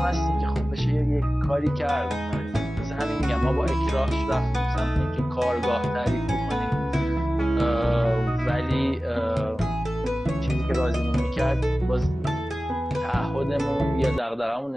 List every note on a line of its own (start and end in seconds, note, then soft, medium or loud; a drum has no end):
0.00 0.71 C#2 loud
0.00 0.52 G#4 loud
0.12 0.30 E3 medium
0.12 0.30 E4 medium
0.12 0.31 E5 medium
0.12 high conga soft
0.34 0.70 G#3 medium
0.34 0.70 G#4 medium
0.34 0.70 G#5 medium
0.34 high conga soft
0.56 high conga medium
0.78 1.40 B1 loud
0.78 1.14 A3 medium
0.78 1.14 A4 medium
0.78 1.14 A5 medium
0.78 high conga soft
0.99 high conga soft
1.22 1.58 D#4 medium
1.22 1.58 D#5 medium
1.22 1.58 D#6 medium
1.22 high conga soft
1.43 2.47 E2 loud
1.43 high conga medium
1.66 2.02 B3 medium
1.66 2.02 B4 medium
1.66 2.02 B5 medium
1.66 high conga loud
1.89 2.11 B3 medium
1.89 high conga soft
2.10 2.46 G#3 medium
2.10 2.55 D#4 loud
2.10 2.46 G#4 medium
2.10 2.46 G#5 medium
2.10 high conga soft
2.33 high conga loud
2.54 3.16 A1 medium
2.54 2.90 E3 medium
2.54 3.00 C#4 loud
2.54 2.90 E4 medium
2.54 2.90 E5 medium
2.54 high conga soft
2.54 low conga medium
2.77 high conga soft
2.77 low conga medium
2.98 3.34 A3 medium
2.98 3.20 E4 loud
2.98 3.34 A4 medium
2.98 3.34 A5 medium
2.98 high conga soft
3.19 4.23 C#2 loud
3.19 3.67 F#4 loud
3.19 high conga medium
3.42 3.60 B3 medium
3.42 3.60 B4 medium
3.42 3.60 B5 medium
3.42 high conga loud
3.64 3.82 E3 medium
3.64 3.82 E4 medium
3.64 3.86 E4 loud
3.64 3.82 E5 medium
3.64 high conga soft
3.86 4.22 G#3 medium
3.86 4.10 D#4 loud
3.86 4.22 G#4 medium
3.86 4.22 G#5 medium
3.86 high conga soft
4.08 4.32 E4 medium
4.08 high conga medium
4.29 4.92 B1 medium
4.29 4.66 A3 medium
4.29 4.54 C#4 medium
4.29 4.66 A4 medium
4.29 4.66 A5 medium
4.29 high conga soft
4.52 4.74 B3 loud
4.52 high conga soft
4.74 5.17 A3 medium
4.74 5.10 D#4 medium
4.74 5.10 D#5 medium
4.74 5.10 D#6 medium
4.74 high conga soft
4.96 6.00 E2 loud
4.96 high conga medium
5.18 5.54 B3 medium
5.18 5.54 B4 medium
5.18 5.54 B5 medium
5.18 high conga loud
5.40 5.63 C#4 loud
5.40 high conga soft
5.62 5.98 G#3 medium
5.62 6.04 B3 medium
5.62 5.98 G#4 medium
5.62 5.99 G#5 medium
5.62 high conga soft
5.84 high conga medium
6.06 6.68 A1 loud
6.06 6.42 E3 medium
6.06 6.29 D#4 loud
6.06 6.42 E4 medium
6.06 6.43 E5 medium
6.06 high conga soft
6.06 low conga medium
6.29 6.51 C#4 loud
6.29 high conga soft
6.29 low conga medium
6.50 6.86 A3 medium
6.50 6.96 B3 loud
6.50 6.86 A4 medium
6.50 6.87 A5 medium
6.50 high conga soft
6.72 7.76 C#2 loud
6.72 high conga medium
6.93 7.12 B3 medium
6.93 7.56 E4 loud
6.93 7.12 B4 medium
6.93 7.13 B5 medium
6.93 high conga loud
7.16 7.34 E3 medium
7.16 7.35 E4 medium
7.16 7.35 E5 medium
7.16 high conga soft
7.38 7.74 G#3 medium
7.38 8.06 C#4 loud
7.38 7.75 G#4 medium
7.38 7.75 G#5 medium
7.38 high conga soft
7.60 high conga medium
7.82 8.45 B1 loud
7.82 8.19 A3 medium
7.82 8.19 A4 medium
7.82 8.19 A5 medium
7.82 high conga soft
8.04 8.37 F#4 loud
8.04 high conga soft
8.27 8.63 D#4 medium
8.27 8.63 D#5 medium
8.27 8.63 D#6 medium
8.27 high conga soft
8.38 8.51 E4 medium
8.49 9.53 E2 medium
8.49 8.93 D#4 medium
8.49 high conga medium
8.71 8.89 B3 medium
8.71 8.89 B4 medium
8.71 8.89 B5 medium
8.71 high conga loud
8.93 high conga soft
9.15 9.52 B3 medium
9.15 9.52 B4 medium
9.15 9.52 B5 medium
9.15 high conga soft
9.37 high conga medium
9.59 10.22 A1 medium
9.59 9.96 E3 medium
9.59 9.96 E4 medium
9.59 9.82 G#4 medium
9.59 9.96 E5 medium
9.59 high conga soft
9.59 low conga medium
9.81 high conga soft
9.85 10.05 A4 medium
10.03 10.22 B3 medium
10.03 10.22 B4 medium
10.03 10.26 B4 medium
10.03 10.22 B5 medium
10.03 high conga soft
10.25 11.30 C#2 loud
10.25 10.62 E3 medium
10.25 10.62 E4 medium
10.25 10.49 C#5 medium
10.25 10.62 E5 loud
10.25 high conga medium
10.48 10.70 D#5 medium
10.48 high conga medium
10.70 11.06 E3 medium
10.70 11.07 E4 medium
10.70 11.07 E5 medium
10.70 high conga soft
10.74 10.94 E5 loud
10.93 11.15 D#5 loud
10.93 high conga soft
11.14 11.32 B3 medium
11.14 11.32 B4 medium
11.14 11.33 B5 medium
11.14 high conga loud
11.18 11.38 C#5 medium
11.36 11.99 B1 medium
11.36 11.73 D#3 medium
11.36 11.73 D#4 medium
11.36 11.59 B4 medium
11.36 11.73 D#5 medium
11.36 high conga soft
11.58 high conga soft
11.62 11.74 A4 medium
11.80 12.17 F#3 medium
11.80 12.17 F#4 medium
11.80 12.17 F#5 medium
11.80 high conga soft
12.02 13.07 E2 loud
12.02 high conga medium
12.24 12.61 E4 medium
12.24 12.47 A4 loud
12.24 12.61 E5 medium
12.24 12.61 E6 medium
12.24 high conga loud
12.47 12.90 G#4 medium
12.47 high conga soft
12.69 13.06 B3 medium
12.69 13.06 B4 medium
12.69 13.06 B5 medium
12.69 high conga soft
12.91 high conga medium
12.95 13.56 B4 medium
13.14 13.76 A1 loud
13.14 13.50 E3 medium
13.14 13.50 E4 medium
13.14 13.50 E5 medium
13.14 high conga soft
13.14 low conga medium
13.36 high conga soft
13.58 13.76 B3 medium
13.58 14.18 A4 medium
13.58 13.76 B4 medium
13.58 13.76 B5 medium
13.58 high conga soft
13.80 14.18 C#2 loud
13.80 14.16 E3 medium
13.80 14.16 E4 medium
13.80 14.17 E5 medium
13.80 high conga medium
14.02 14.18 C#5 loud
14.02 high conga medium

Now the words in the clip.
هستیم که خب بشه یک کاری کرد برای این. واسه همین میگم ما با اکراه رفتیم سمت اینکه کارگاه تعریف بکنیم. ولی چیزی که رازیمون می‌کرد باز تعهدمون یا دغدغمون